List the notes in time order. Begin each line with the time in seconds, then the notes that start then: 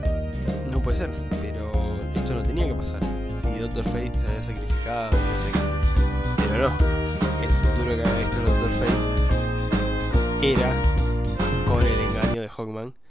0.03 D#2 D#3 G3 A#3 D#4 G4 A#4 D#5, kick, closed hi-hat
0.33 C2, snare, closed hi-hat
0.40 snare
0.45 D2 A#3 D#4 G4 C5 F5, snare, closed hi-hat
0.75 kick, closed hi-hat
0.89 D#2 A#3 D#4 G4 D#5, kick, closed hi-hat
1.17 D2, closed hi-hat
1.31 D#2 A#3 D#4 G4 D#5, snare, closed hi-hat
1.59 closed hi-hat
1.72 F2 G#3 C4 F4 G#4 C5 F5, kick, closed hi-hat
2.01 D2, closed hi-hat
2.15 C2 C4 F4 G#4 F5, snare, closed hi-hat
2.45 kick, closed hi-hat
2.58 D2 C4 F4 G#4 D#5, kick, closed hi-hat
2.87 D#2, closed hi-hat
3.01 G#1 C4 F4 G#4 D#5 G5 G#5, snare, closed hi-hat
3.28 A1 D5 F5, closed hi-hat
3.43 A#1 A#2 A#3 D4 F4 A#4 D5 F5, kick, closed hi-hat
3.71 G#1, closed hi-hat
3.78 snare
3.85 A#1 D4 F4 A#4 F5, snare, closed hi-hat
4.14 C2 D5 F5, kick, closed hi-hat
4.27 A#1 D5 F5 G#5 A#5, kick, closed hi-hat
4.55 G#1 G#4 F5 G5 A#5, closed hi-hat
4.70 A#3 D4 F4 A#4, kick, crash
5.12 G1 G2 G#3 B3 D4 G4 B4, kick, crash, tambourine
5.18 B3
5.39 snare, closed hi-hat, tambourine
5.48 snare
5.54 D2 D4 G4 B4 D5, snare, clap, closed hi-hat, tambourine
5.83 kick, closed hi-hat, tambourine
5.96 C2 B3 D4 G4 B4, kick, closed hi-hat, tambourine
6.24 B1, closed hi-hat, tambourine
6.38 C#2 B3 D4 G4 B4, snare, clap, closed hi-hat, tambourine
6.65 D2, closed hi-hat, tambourine
6.79 D#2 D#3 A#3 D#4 G4 A#4, kick, closed hi-hat, tambourine
7.06 closed hi-hat, tambourine
7.15 snare
7.20 D2 A#3 D#4 G4 A#4 C5, snare, clap, closed hi-hat, tambourine
7.49 C2, kick, closed hi-hat, tambourine
7.63 D2 D#4 G4 C5, kick, closed hi-hat, tambourine
7.91 D#2, closed hi-hat, tambourine
8.04 F#1 A#3 D#4 G4 A#4 C5, snare, clap, closed hi-hat, tambourine
8.32 G1, closed hi-hat, tambourine
8.45 G#1 G#2 C4 D#4 G#4 C5, kick, closed hi-hat, tambourine
8.74 snare, closed hi-hat, tambourine
8.87 A#1 D4 D#4 G#4 C5 D5, snare, clap, closed hi-hat, tambourine
9.17 C2, kick, closed hi-hat, tambourine
9.29 A#1 C4 D#4 G#4 C5, kick, closed hi-hat, tambourine
9.58 closed hi-hat, tambourine
9.70 G#1 C4 D#4 G#4 C5, snare, clap, closed hi-hat, tambourine
10.00 A1, closed hi-hat, tambourine
10.11 A#1 A#2 A#3 C#4 D4 F4 A#4, kick, closed hi-hat, tambourine
10.19 D4
10.41 closed hi-hat, tambourine
10.53 C2 A#3 D4 F4 A#4, snare, clap, closed hi-hat, tambourine
10.57 A#4
10.84 D2, kick, closed hi-hat, tambourine
10.96 A#1 D4 F4 A#4, kick, closed hi-hat, tambourine
11.24 G#1, closed hi-hat, tambourine
11.36 F1 F3 C4 D4 F4 C5, snare
11.40 G#4, clap, tambourine
11.53 high tom
11.67 F#1, mid tom, tambourine
11.74 floor tom
11.79 G1 G2 B3 D4 G4 B4 D5, kick, closed hi-hat, tambourine
12.08 snare, closed hi-hat, tambourine
12.16 snare
12.21 B1 D4 G4 B4 D5, snare, clap, closed hi-hat, tambourine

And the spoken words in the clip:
No puede ser, pero esto no tenía que pasar. Si Doctor Fate se había sacrificado y no sé qué. Pero no, el futuro que había visto Doctor Fate era con el engaño de Hawkman